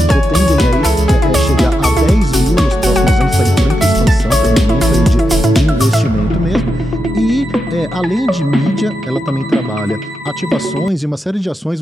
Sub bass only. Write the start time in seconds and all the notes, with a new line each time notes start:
0.35 C#2
0.48 C#2
0.85 C#2
0.97 C#2
1.34 C#2
1.47 C#2
1.84 C#2
1.97 C#2
2.34 F#1
2.46 F#1
2.83 F#1
2.96 F#1
3.33 F#2
3.45 F#2
3.82 F#2
3.95 F#1
4.32 A1
4.45 A1
4.81 A1
4.94 A1
5.31 E1
5.44 A2
5.81 A2
5.93 A2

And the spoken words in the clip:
Pretendem aí é, é, chegar a 10 mil nos próximos anos, está em franca expansão, está em momento aí de, de investimento mesmo. E é, além de mídia, ela também trabalha ativações e uma série de ações.